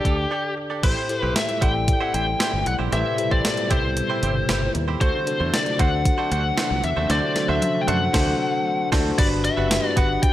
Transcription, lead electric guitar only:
0, 0, Header, 1, 2, 480
1, 0, Start_track
1, 0, Tempo, 521739
1, 769, Time_signature, 4, 2, 24, 8
1, 9502, End_track
2, 0, Start_track
2, 0, Title_t, "Lead electric guitar"
2, 0, Program_c, 0, 29
2, 0, Note_on_c, 0, 67, 70
2, 493, Note_off_c, 0, 67, 0
2, 773, Note_on_c, 0, 72, 86
2, 1104, Note_off_c, 0, 72, 0
2, 1104, Note_on_c, 0, 71, 86
2, 1218, Note_off_c, 0, 71, 0
2, 1254, Note_on_c, 0, 76, 90
2, 1492, Note_on_c, 0, 79, 97
2, 1499, Note_off_c, 0, 76, 0
2, 1851, Note_off_c, 0, 79, 0
2, 1851, Note_on_c, 0, 78, 97
2, 1965, Note_off_c, 0, 78, 0
2, 1976, Note_on_c, 0, 79, 96
2, 2454, Note_off_c, 0, 79, 0
2, 2458, Note_on_c, 0, 78, 90
2, 2521, Note_off_c, 0, 78, 0
2, 2695, Note_on_c, 0, 76, 86
2, 3027, Note_off_c, 0, 76, 0
2, 3054, Note_on_c, 0, 74, 85
2, 3418, Note_on_c, 0, 72, 76
2, 3422, Note_off_c, 0, 74, 0
2, 4337, Note_off_c, 0, 72, 0
2, 4612, Note_on_c, 0, 72, 95
2, 5092, Note_on_c, 0, 74, 92
2, 5105, Note_off_c, 0, 72, 0
2, 5314, Note_off_c, 0, 74, 0
2, 5330, Note_on_c, 0, 78, 105
2, 5805, Note_off_c, 0, 78, 0
2, 5816, Note_on_c, 0, 78, 98
2, 6294, Note_on_c, 0, 76, 93
2, 6307, Note_off_c, 0, 78, 0
2, 6515, Note_off_c, 0, 76, 0
2, 6539, Note_on_c, 0, 74, 96
2, 6869, Note_off_c, 0, 74, 0
2, 6893, Note_on_c, 0, 76, 91
2, 7188, Note_on_c, 0, 79, 68
2, 7196, Note_off_c, 0, 76, 0
2, 7247, Note_off_c, 0, 79, 0
2, 7251, Note_on_c, 0, 78, 93
2, 8173, Note_off_c, 0, 78, 0
2, 8449, Note_on_c, 0, 74, 95
2, 8514, Note_off_c, 0, 74, 0
2, 8691, Note_on_c, 0, 76, 99
2, 9087, Note_off_c, 0, 76, 0
2, 9087, Note_on_c, 0, 74, 99
2, 9172, Note_on_c, 0, 78, 96
2, 9185, Note_off_c, 0, 74, 0
2, 9409, Note_off_c, 0, 78, 0
2, 9412, Note_on_c, 0, 79, 101
2, 9502, Note_off_c, 0, 79, 0
2, 9502, End_track
0, 0, End_of_file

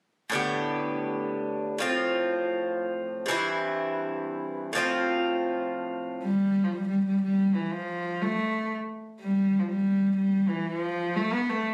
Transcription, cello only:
0, 0, Header, 1, 2, 480
1, 0, Start_track
1, 0, Tempo, 493421
1, 304, Time_signature, 3, 2, 24, 8
1, 11413, End_track
2, 0, Start_track
2, 0, Title_t, "Cello"
2, 0, Program_c, 0, 42
2, 6066, Note_on_c, 0, 55, 79
2, 6461, Note_on_c, 0, 53, 68
2, 6475, Note_off_c, 0, 55, 0
2, 6537, Note_on_c, 0, 55, 78
2, 6552, Note_off_c, 0, 53, 0
2, 6686, Note_off_c, 0, 55, 0
2, 6692, Note_on_c, 0, 55, 68
2, 6854, Note_off_c, 0, 55, 0
2, 6860, Note_on_c, 0, 55, 76
2, 7012, Note_off_c, 0, 55, 0
2, 7027, Note_on_c, 0, 55, 87
2, 7345, Note_on_c, 0, 52, 75
2, 7360, Note_off_c, 0, 55, 0
2, 7508, Note_on_c, 0, 53, 89
2, 7523, Note_off_c, 0, 52, 0
2, 8000, Note_on_c, 0, 57, 89
2, 8015, Note_off_c, 0, 53, 0
2, 8473, Note_off_c, 0, 57, 0
2, 8954, Note_on_c, 0, 55, 82
2, 9334, Note_on_c, 0, 53, 62
2, 9349, Note_off_c, 0, 55, 0
2, 9417, Note_on_c, 0, 55, 92
2, 9431, Note_off_c, 0, 53, 0
2, 9886, Note_off_c, 0, 55, 0
2, 9892, Note_on_c, 0, 55, 83
2, 10200, Note_on_c, 0, 52, 77
2, 10215, Note_off_c, 0, 55, 0
2, 10362, Note_off_c, 0, 52, 0
2, 10362, Note_on_c, 0, 52, 91
2, 10469, Note_off_c, 0, 52, 0
2, 10469, Note_on_c, 0, 53, 91
2, 10858, Note_on_c, 0, 57, 93
2, 10872, Note_off_c, 0, 53, 0
2, 11024, Note_on_c, 0, 59, 80
2, 11039, Note_off_c, 0, 57, 0
2, 11182, Note_on_c, 0, 57, 82
2, 11197, Note_off_c, 0, 59, 0
2, 11343, Note_off_c, 0, 57, 0
2, 11413, End_track
0, 0, End_of_file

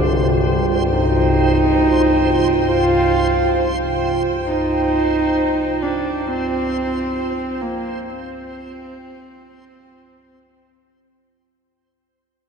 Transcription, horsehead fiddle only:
0, 0, Header, 1, 2, 480
1, 0, Start_track
1, 0, Key_signature, -3, "minor"
1, 0, Tempo, 500000
1, 11988, End_track
2, 0, Start_track
2, 0, Title_t, "Horsehead fiddle"
2, 0, Program_c, 0, 110
2, 0, Note_on_c, 0, 62, 80
2, 432, Note_off_c, 0, 62, 0
2, 858, Note_on_c, 0, 63, 102
2, 2579, Note_on_c, 0, 65, 112
2, 2594, Note_off_c, 0, 63, 0
2, 3869, Note_off_c, 0, 65, 0
2, 4290, Note_on_c, 0, 63, 121
2, 5589, Note_on_c, 0, 62, 101
2, 5603, Note_off_c, 0, 63, 0
2, 6022, Note_on_c, 0, 60, 106
2, 6036, Note_off_c, 0, 62, 0
2, 7306, Note_on_c, 0, 58, 95
2, 7321, Note_off_c, 0, 60, 0
2, 7775, Note_on_c, 0, 60, 103
2, 7789, Note_off_c, 0, 58, 0
2, 10820, Note_off_c, 0, 60, 0
2, 11988, End_track
0, 0, End_of_file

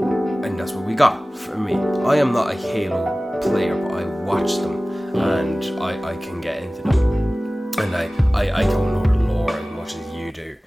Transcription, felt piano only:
0, 0, Header, 1, 2, 480
1, 0, Start_track
1, 0, Tempo, 857143
1, 32, Time_signature, 4, 2, 24, 8
1, 5770, End_track
2, 0, Start_track
2, 0, Title_t, "Felt piano"
2, 0, Program_c, 0, 0
2, 0, Note_on_c, 0, 55, 63
2, 13, Note_on_c, 0, 59, 59
2, 29, Note_on_c, 0, 60, 58
2, 44, Note_on_c, 0, 64, 64
2, 61, Note_on_c, 0, 69, 76
2, 132, Control_c, 0, 64, 127
2, 950, Note_off_c, 0, 55, 0
2, 958, Note_on_c, 0, 55, 67
2, 963, Note_off_c, 0, 59, 0
2, 971, Note_off_c, 0, 60, 0
2, 974, Note_on_c, 0, 59, 63
2, 979, Note_off_c, 0, 64, 0
2, 988, Note_off_c, 0, 69, 0
2, 991, Note_on_c, 0, 62, 59
2, 998, Control_c, 0, 64, 0
2, 1005, Note_on_c, 0, 66, 60
2, 1021, Note_on_c, 0, 69, 73
2, 1104, Control_c, 0, 64, 127
2, 1465, Note_off_c, 0, 69, 0
2, 1473, Note_on_c, 0, 74, 53
2, 1474, Note_on_c, 0, 69, 45
2, 1618, Note_off_c, 0, 69, 0
2, 1618, Note_off_c, 0, 74, 0
2, 1629, Note_on_c, 0, 76, 66
2, 1630, Note_on_c, 0, 71, 51
2, 1707, Note_off_c, 0, 71, 0
2, 1710, Note_off_c, 0, 76, 0
2, 1712, Note_on_c, 0, 78, 60
2, 1715, Note_on_c, 0, 71, 56
2, 1857, Note_off_c, 0, 78, 0
2, 1859, Note_off_c, 0, 71, 0
2, 1864, Note_on_c, 0, 74, 57
2, 1867, Note_on_c, 0, 69, 50
2, 1916, Note_off_c, 0, 55, 0
2, 1924, Note_off_c, 0, 59, 0
2, 1932, Note_off_c, 0, 62, 0
2, 1932, Note_on_c, 0, 55, 69
2, 1939, Note_on_c, 0, 59, 65
2, 1940, Note_off_c, 0, 66, 0
2, 1948, Note_on_c, 0, 62, 59
2, 1956, Note_off_c, 0, 69, 0
2, 1957, Note_on_c, 0, 65, 65
2, 1958, Control_c, 0, 64, 0
2, 1965, Note_on_c, 0, 69, 77
2, 2067, Control_c, 0, 64, 127
2, 2092, Note_off_c, 0, 74, 0
2, 2411, Note_off_c, 0, 55, 0
2, 2419, Note_off_c, 0, 59, 0
2, 2419, Note_on_c, 0, 55, 65
2, 2426, Note_off_c, 0, 62, 0
2, 2427, Note_on_c, 0, 59, 59
2, 2434, Note_off_c, 0, 65, 0
2, 2435, Note_on_c, 0, 62, 55
2, 2438, Note_off_c, 0, 69, 0
2, 2440, Control_c, 0, 64, 0
2, 2445, Note_on_c, 0, 65, 61
2, 2450, Note_on_c, 0, 68, 70
2, 2538, Control_c, 0, 64, 127
2, 2870, Note_off_c, 0, 55, 0
2, 2879, Note_on_c, 0, 55, 68
2, 2898, Note_on_c, 0, 60, 59
2, 2903, Note_off_c, 0, 62, 0
2, 2909, Note_off_c, 0, 59, 0
2, 2912, Note_on_c, 0, 62, 60
2, 2918, Note_off_c, 0, 65, 0
2, 2920, Control_c, 0, 64, 0
2, 2921, Note_off_c, 0, 68, 0
2, 2927, Note_on_c, 0, 64, 64
2, 2944, Note_on_c, 0, 71, 78
2, 3030, Control_c, 0, 64, 127
2, 3835, Note_on_c, 0, 57, 71
2, 3836, Note_off_c, 0, 55, 0
2, 3842, Note_off_c, 0, 60, 0
2, 3851, Note_on_c, 0, 60, 64
2, 3853, Note_off_c, 0, 62, 0
2, 3859, Note_off_c, 0, 64, 0
2, 3868, Note_on_c, 0, 64, 60
2, 3869, Note_off_c, 0, 71, 0
2, 3879, Control_c, 0, 64, 0
2, 3883, Note_on_c, 0, 67, 65
2, 3899, Note_on_c, 0, 71, 78
2, 3965, Control_c, 0, 64, 127
2, 4791, Note_off_c, 0, 57, 0
2, 4799, Note_on_c, 0, 57, 64
2, 4802, Note_off_c, 0, 60, 0
2, 4811, Note_off_c, 0, 64, 0
2, 4815, Note_on_c, 0, 62, 63
2, 4818, Note_off_c, 0, 67, 0
2, 4827, Note_off_c, 0, 71, 0
2, 4829, Note_on_c, 0, 66, 67
2, 4840, Control_c, 0, 64, 0
2, 4847, Note_on_c, 0, 67, 60
2, 4863, Note_on_c, 0, 71, 73
2, 4930, Control_c, 0, 64, 127
2, 5756, Note_off_c, 0, 57, 0
2, 5764, Note_off_c, 0, 62, 0
2, 5770, Note_off_c, 0, 66, 0
2, 5770, Note_off_c, 0, 67, 0
2, 5770, Note_off_c, 0, 71, 0
2, 5770, End_track
0, 0, End_of_file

